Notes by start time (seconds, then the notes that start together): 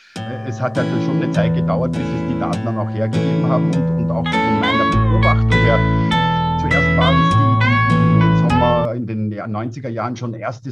0.16 A2
0.75 E3 A3 C#4 E4
1.34 E2
1.93 E3 A3 C#4 E4
2.53 A2
3.13 E3 A3 C#4 E4
3.73 E2
4.26 G#4
4.32 E3 A3 C#4 E4 A4
4.63 C#5
4.92 A1 A2
5.10 B4
5.23 C#5
5.51 E3 A3 C#4 E4 B4
6.11 E1 E2 A4
6.71 E3 A3 C#4 E4 E5
7.01 C#5
7.30 A1 A2
7.61 C#5
7.90 E3 A3 C#4 E4
8.21 B4
8.49 E1 E2 A4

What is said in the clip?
äh, es hat halt schon eine Zeit gedauert, bis es die Daten dann auch hergegeben haben und, und auch von meiner Beobachtung her Zuerst waren es die, die, die in den Sommer, in den 90er Jahren schon erste